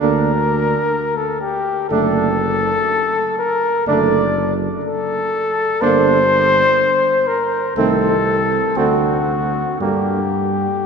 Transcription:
0.00 0.75 D2 medium
0.00 0.31 D3 soft
0.00 0.31 A#3 medium
0.00 0.32 D4 soft
0.00 1.19 A#4 medium
1.17 1.41 A4 medium
1.41 1.89 G4 medium
1.90 2.72 F#1 medium
1.90 2.28 D3 soft
1.90 2.28 A3 medium
1.90 2.29 D4 soft
1.90 3.35 A4 medium
3.39 3.86 A#4 medium
3.87 4.67 F#1 medium
3.87 4.24 D3 medium
3.87 4.24 A3 medium
3.87 4.24 D4 medium
3.87 4.55 D5 medium
4.84 5.83 A4 medium
5.81 6.62 G1 medium
5.81 6.19 D3 medium
5.81 6.18 A#3 medium
5.81 6.19 D4 medium
5.81 7.29 C5 loud
7.28 7.76 A#4 medium
7.77 8.60 C2 medium
7.77 8.15 D#3 medium
7.77 8.15 A3 medium
7.77 8.15 C4 soft
7.77 8.79 A4 medium
8.76 9.63 D2 soft
8.76 9.17 D3 soft
8.76 9.17 A3 soft
8.76 9.16 C4 soft
8.76 9.80 F#4 medium
9.80 10.67 G2 soft
9.80 10.21 D3 soft
9.80 10.21 G3 soft
9.80 10.21 A#3 soft
9.80 10.85 G4 medium

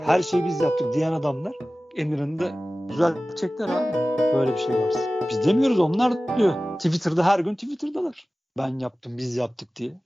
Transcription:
0.06 0.78 E2 medium
0.06 0.32 A4 loud
0.33 0.58 G4 loud
0.60 2.92 B4 loud
0.84 1.56 E2 medium
1.60 2.33 E2 medium
2.38 2.89 G2 medium
2.90 3.17 A2 medium
3.15 3.88 B2 medium
3.15 3.67 A4 soft
3.67 6.00 B3 medium
3.67 3.92 D#4 medium
3.67 3.93 B4 medium
3.93 4.67 B2 medium
3.93 4.17 D#4 medium
3.93 4.17 B4 medium
4.18 4.45 D#4 medium
4.18 4.45 B4 loud
4.46 4.69 F#4 medium
4.46 4.71 A4 medium
4.70 5.44 B2 medium
4.70 4.94 F#4 medium
4.70 4.95 A4 medium
4.95 5.22 F#4 medium
4.95 5.20 A4 medium
5.21 6.26 A4 loud
5.51 6.23 B2 medium
6.02 6.25 B3 soft
6.28 6.73 E2 medium
6.28 6.73 E3 medium
6.28 6.74 G3 medium
6.28 6.74 D4 medium
6.28 6.75 G4 medium

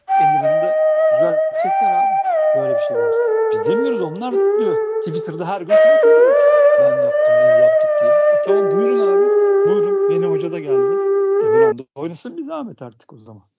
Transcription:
0.08 0.42 G5 medium
0.42 1.48 D#5 medium
1.53 2.20 G5 medium
2.23 2.60 D#5 medium
2.59 2.96 D5 medium
2.94 3.29 A#4 medium
3.27 3.62 A4 medium
3.64 4.02 A#4 medium
4.31 4.49 G4 medium
4.49 4.60 G#4 medium
4.60 5.29 A4 medium
5.70 6.05 D#5 loud
6.03 6.37 A#4 loud
6.37 7.11 D5 loud
7.10 7.81 D#5 medium
7.79 8.46 D5 medium
8.47 9.23 G4 medium
9.23 9.43 G#4 medium
9.43 9.66 G4 medium
9.66 9.86 G#4 medium
9.86 10.41 G4 medium
10.68 11.42 G4 medium
11.40 11.73 A4 medium

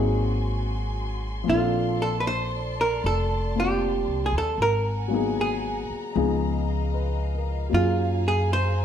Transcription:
0.00 1.43 G#1 medium
0.00 1.46 F#3 medium
0.00 1.45 A#3 soft
0.00 1.47 C4 soft
0.00 1.49 D#4 soft
0.00 0.67 F#4 medium
0.00 1.44 F#4 medium
0.00 1.49 G#4 medium
0.00 1.45 G#5 medium
0.00 4.54 C6 medium
1.44 4.57 F3 soft
1.44 3.54 A#3 soft
1.44 4.55 A5 medium
1.48 2.99 A#1 medium
1.48 3.55 C4 soft
1.48 4.61 D4 soft
1.48 2.02 F4 medium
1.48 4.56 D5 medium
1.55 4.62 A4 soft
2.02 2.20 A4 medium
2.20 2.25 B4 medium
2.27 2.75 C5 medium
2.81 3.06 A#4 medium
3.04 4.03 F1 medium
3.04 3.58 A4 medium
3.55 4.58 A#3 soft
3.55 4.59 C4 soft
3.55 4.60 F4 soft
3.60 4.29 G4 medium
4.08 4.31 C2 medium
4.26 4.35 G#4 medium
4.32 4.57 D#2 medium
4.38 4.61 A4 medium
4.58 5.85 G#1 medium
4.58 6.13 F#5 medium
4.58 6.13 G#5 medium
4.58 7.69 A#5 medium
4.62 5.40 A#4 medium
5.08 6.13 F#3 soft
5.08 6.14 A#3 soft
5.08 6.15 B3 soft
5.08 6.15 D#4 soft
5.14 6.15 G#4 medium
5.41 6.92 G#4 medium
5.90 muted upright bass stroke soft
6.14 7.68 C#2 medium
6.14 7.72 F3 soft
6.14 7.72 G#3 soft
6.14 7.73 B3 soft
6.14 7.73 D#4 soft
6.14 7.73 G#4 medium
6.14 7.70 D#5 medium
6.14 8.85 F5 medium
6.94 7.56 B4 soft
7.35 7.88 A#4 soft
7.69 8.85 F#2 medium
7.69 8.85 F#3 soft
7.69 8.85 A#3 soft
7.69 8.85 C#4 soft
7.69 8.85 F4 soft
7.69 8.85 G#4 medium
7.69 8.85 G#5 medium
7.69 8.85 A#5 medium
7.74 8.27 F4 medium
7.74 8.85 G#4 soft
8.28 8.53 G#4 medium
8.53 8.85 C5 medium

